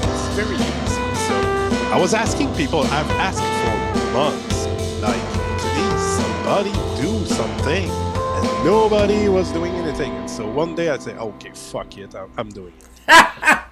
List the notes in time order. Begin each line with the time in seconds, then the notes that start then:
Already playing: G3 E4
0.00 C2 B3 D4 E4, kick, crash
0.04 C3 G4
0.30 C2 B3, closed hi-hat
0.58 D2 E4, snare, closed hi-hat
0.87 C2 B3 B4, kick, closed hi-hat
1.13 C3 G3 A4, closed hi-hat
1.29 G4, snare
1.42 C2 E4, kick, closed hi-hat
1.56 closed hi-hat
1.70 B3 B4, snare, closed hi-hat
1.97 E4, closed hi-hat
2.23 C2 C3 B3 D4 E4, kick, closed hi-hat
2.28 G4
2.54 C2 B3, closed hi-hat
2.82 D2 E4, snare, closed hi-hat
3.10 C2 B3 B4, kick, closed hi-hat
3.37 C3 G3 A4, closed hi-hat
3.53 snare
3.66 C2 E4, kick, closed hi-hat
3.93 B3 G4, snare, closed hi-hat
4.22 D4, closed hi-hat
4.36 E4
4.48 F1 F3 A3 C4 E4, kick, closed hi-hat
4.53 G4
4.78 F1 E4, closed hi-hat
5.06 G1 A4, snare, closed hi-hat
5.34 F1 E4 B4, kick, closed hi-hat
5.63 C4 A4, closed hi-hat
5.77 G4, snare
5.90 F2 A4, kick, closed hi-hat
6.05 closed hi-hat
6.18 E4 B4, snare, closed hi-hat
6.46 A4, closed hi-hat
6.72 F1 F3 A3 C4 E4, kick, closed hi-hat
6.78 G4
6.87 closed hi-hat
7.01 F1 E4, closed hi-hat
7.29 G1 A4, snare, closed hi-hat
7.58 F1 D4 B4, kick, closed hi-hat
7.72 E4
7.86 F2 C4 A4, closed hi-hat
8.14 A4 C5, kick, closed hi-hat
8.28 F1
8.42 E4 C5, snare, closed hi-hat
8.57 A1
8.70 A1 A4, closed hi-hat
8.85 B1
8.93 C3 B3 D4
8.99 C2 G3 E4 E5, kick, ride
9.03 B3 G4
9.10 E4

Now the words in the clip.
It's very easy. So, I was asking people. I've asked for months, like, please, somebody do something, and nobody was doing anything. And so one day I say, okay, fuck it, I'm doing it.